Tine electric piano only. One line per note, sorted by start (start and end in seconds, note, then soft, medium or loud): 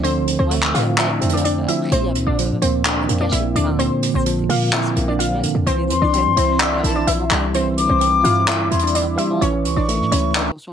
0.00 0.04 D3 medium
0.00 1.21 D3 loud
0.00 0.98 F3 medium
0.00 0.51 A3 medium
0.00 0.74 C4 medium
0.00 0.28 D4 loud
0.51 1.68 A3 medium
0.74 1.20 C4 medium
0.98 1.92 D4 loud
1.21 1.92 C4 loud
1.68 1.92 F3 medium
1.92 3.09 A#2 medium
2.39 3.56 F3 medium
2.62 3.08 A#3 medium
2.86 4.03 C4 loud
3.09 4.26 A#3 medium
3.55 4.72 D3 medium
3.79 4.96 A#2 medium
4.26 5.43 F3 medium
4.49 4.95 A#3 medium
4.73 5.67 C4 medium
4.97 5.67 A#3 medium
5.43 5.67 D3 medium
5.66 6.84 E3 medium
6.13 7.31 C4 medium
6.36 6.82 E4 medium
6.61 7.78 E5 loud
6.84 8.01 E4 medium
7.31 8.48 G3 medium
7.54 8.71 E3 medium
8.01 9.18 C4 medium
8.24 8.70 E4 medium
8.48 9.42 E5 loud
8.72 9.42 E4 medium
9.18 9.41 G3 medium
9.41 10.52 E3 loud
9.88 10.52 A3 medium
10.12 10.52 E4 medium
10.35 10.52 E5 loud